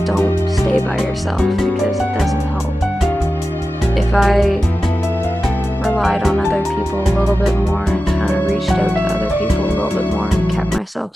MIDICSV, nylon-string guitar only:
0, 0, Header, 1, 2, 480
1, 0, Start_track
1, 0, Tempo, 405680
1, 1633, Time_signature, 4, 2, 24, 8
1, 12755, End_track
2, 0, Start_track
2, 0, Title_t, "Nylon-string guitar"
2, 0, Program_c, 0, 24
2, 0, Note_on_c, 0, 53, 53
2, 0, Note_on_c, 0, 57, 52
2, 0, Note_on_c, 0, 63, 54
2, 0, Note_on_c, 0, 67, 58
2, 160, Note_off_c, 0, 57, 0
2, 164, Note_off_c, 0, 63, 0
2, 165, Note_off_c, 0, 67, 0
2, 203, Note_on_c, 0, 57, 52
2, 209, Note_on_c, 0, 63, 52
2, 215, Note_on_c, 0, 67, 60
2, 640, Note_off_c, 0, 57, 0
2, 643, Note_off_c, 0, 63, 0
2, 645, Note_off_c, 0, 67, 0
2, 653, Note_off_c, 0, 53, 0
2, 680, Note_on_c, 0, 48, 51
2, 684, Note_on_c, 0, 57, 48
2, 686, Note_on_c, 0, 63, 50
2, 693, Note_on_c, 0, 67, 60
2, 986, Note_off_c, 0, 57, 0
2, 989, Note_off_c, 0, 63, 0
2, 992, Note_off_c, 0, 67, 0
2, 1162, Note_on_c, 0, 57, 52
2, 1167, Note_on_c, 0, 63, 49
2, 1169, Note_on_c, 0, 67, 57
2, 1480, Note_off_c, 0, 57, 0
2, 1481, Note_off_c, 0, 63, 0
2, 1483, Note_off_c, 0, 67, 0
2, 1612, Note_off_c, 0, 48, 0
2, 1634, Note_on_c, 0, 55, 57
2, 1639, Note_on_c, 0, 59, 53
2, 1644, Note_on_c, 0, 61, 59
2, 1646, Note_on_c, 0, 66, 58
2, 1777, Note_off_c, 0, 59, 0
2, 1779, Note_off_c, 0, 61, 0
2, 1780, Note_off_c, 0, 66, 0
2, 1869, Note_on_c, 0, 59, 61
2, 1877, Note_on_c, 0, 61, 64
2, 1883, Note_on_c, 0, 66, 64
2, 2552, Note_off_c, 0, 59, 0
2, 2554, Note_off_c, 0, 61, 0
2, 2558, Note_off_c, 0, 66, 0
2, 2568, Note_off_c, 0, 55, 0
2, 2593, Note_on_c, 0, 50, 51
2, 2597, Note_on_c, 0, 59, 49
2, 2599, Note_on_c, 0, 61, 50
2, 3238, Note_off_c, 0, 59, 0
2, 3240, Note_off_c, 0, 61, 0
2, 3528, Note_off_c, 0, 50, 0
2, 3555, Note_on_c, 0, 51, 56
2, 3557, Note_on_c, 0, 61, 55
2, 3561, Note_on_c, 0, 65, 53
2, 3566, Note_on_c, 0, 67, 59
2, 4474, Note_off_c, 0, 61, 0
2, 4477, Note_off_c, 0, 65, 0
2, 4477, Note_off_c, 0, 67, 0
2, 4488, Note_off_c, 0, 51, 0
2, 4512, Note_on_c, 0, 46, 49
2, 4519, Note_on_c, 0, 61, 54
2, 4520, Note_on_c, 0, 65, 49
2, 4526, Note_on_c, 0, 67, 53
2, 4822, Note_off_c, 0, 61, 0
2, 4824, Note_off_c, 0, 65, 0
2, 4826, Note_off_c, 0, 67, 0
2, 4996, Note_on_c, 0, 61, 50
2, 4999, Note_on_c, 0, 65, 55
2, 5008, Note_on_c, 0, 67, 54
2, 5447, Note_off_c, 0, 46, 0
2, 5453, Note_off_c, 0, 61, 0
2, 5456, Note_off_c, 0, 65, 0
2, 5458, Note_off_c, 0, 67, 0
2, 5470, Note_on_c, 0, 53, 53
2, 5470, Note_on_c, 0, 59, 54
2, 5475, Note_on_c, 0, 64, 56
2, 5484, Note_on_c, 0, 69, 57
2, 5609, Note_off_c, 0, 59, 0
2, 5614, Note_off_c, 0, 64, 0
2, 5616, Note_off_c, 0, 69, 0
2, 5708, Note_on_c, 0, 59, 63
2, 5712, Note_on_c, 0, 64, 66
2, 5716, Note_on_c, 0, 69, 60
2, 6390, Note_off_c, 0, 59, 0
2, 6392, Note_off_c, 0, 64, 0
2, 6394, Note_off_c, 0, 69, 0
2, 6406, Note_off_c, 0, 53, 0
2, 6425, Note_on_c, 0, 48, 48
2, 6429, Note_on_c, 0, 59, 49
2, 6432, Note_on_c, 0, 64, 49
2, 6440, Note_on_c, 0, 69, 56
2, 7350, Note_off_c, 0, 59, 0
2, 7353, Note_off_c, 0, 64, 0
2, 7355, Note_off_c, 0, 69, 0
2, 7364, Note_off_c, 0, 48, 0
2, 7383, Note_on_c, 0, 51, 57
2, 7386, Note_on_c, 0, 61, 52
2, 7389, Note_on_c, 0, 65, 56
2, 7392, Note_on_c, 0, 67, 66
2, 8309, Note_off_c, 0, 61, 0
2, 8310, Note_off_c, 0, 65, 0
2, 8313, Note_off_c, 0, 67, 0
2, 8323, Note_off_c, 0, 51, 0
2, 8341, Note_on_c, 0, 46, 48
2, 8348, Note_on_c, 0, 61, 52
2, 8349, Note_on_c, 0, 65, 51
2, 8357, Note_on_c, 0, 67, 51
2, 8656, Note_off_c, 0, 61, 0
2, 8659, Note_off_c, 0, 65, 0
2, 8661, Note_off_c, 0, 67, 0
2, 8823, Note_on_c, 0, 61, 53
2, 8829, Note_on_c, 0, 65, 55
2, 8837, Note_on_c, 0, 67, 54
2, 9149, Note_off_c, 0, 61, 0
2, 9153, Note_off_c, 0, 65, 0
2, 9155, Note_off_c, 0, 67, 0
2, 9283, Note_off_c, 0, 46, 0
2, 9298, Note_on_c, 0, 50, 54
2, 9303, Note_on_c, 0, 54, 54
2, 9307, Note_on_c, 0, 61, 53
2, 9313, Note_on_c, 0, 64, 63
2, 9447, Note_off_c, 0, 54, 0
2, 9450, Note_off_c, 0, 61, 0
2, 9452, Note_off_c, 0, 64, 0
2, 9536, Note_on_c, 0, 54, 67
2, 9543, Note_on_c, 0, 61, 67
2, 9545, Note_on_c, 0, 64, 68
2, 10226, Note_off_c, 0, 54, 0
2, 10228, Note_off_c, 0, 61, 0
2, 10230, Note_off_c, 0, 64, 0
2, 10242, Note_off_c, 0, 50, 0
2, 10257, Note_on_c, 0, 45, 56
2, 10264, Note_on_c, 0, 54, 56
2, 10264, Note_on_c, 0, 61, 49
2, 10273, Note_on_c, 0, 64, 63
2, 10912, Note_off_c, 0, 54, 0
2, 10914, Note_off_c, 0, 61, 0
2, 10918, Note_off_c, 0, 64, 0
2, 11202, Note_off_c, 0, 45, 0
2, 11228, Note_on_c, 0, 50, 54
2, 11230, Note_on_c, 0, 54, 55
2, 11232, Note_on_c, 0, 61, 57
2, 11237, Note_on_c, 0, 64, 60
2, 11539, Note_off_c, 0, 54, 0
2, 11542, Note_off_c, 0, 61, 0
2, 11544, Note_off_c, 0, 64, 0
2, 11712, Note_on_c, 0, 54, 52
2, 11723, Note_on_c, 0, 64, 62
2, 12155, Note_off_c, 0, 54, 0
2, 12160, Note_off_c, 0, 64, 0
2, 12168, Note_off_c, 0, 50, 0
2, 12193, Note_on_c, 0, 45, 51
2, 12197, Note_on_c, 0, 54, 50
2, 12207, Note_on_c, 0, 64, 52
2, 12636, Note_off_c, 0, 54, 0
2, 12642, Note_off_c, 0, 64, 0
2, 12677, Note_on_c, 0, 54, 45
2, 12682, Note_on_c, 0, 61, 50
2, 12683, Note_on_c, 0, 64, 54
2, 12755, Note_off_c, 0, 45, 0
2, 12755, Note_off_c, 0, 54, 0
2, 12755, Note_off_c, 0, 61, 0
2, 12755, Note_off_c, 0, 64, 0
2, 12755, End_track
0, 0, End_of_file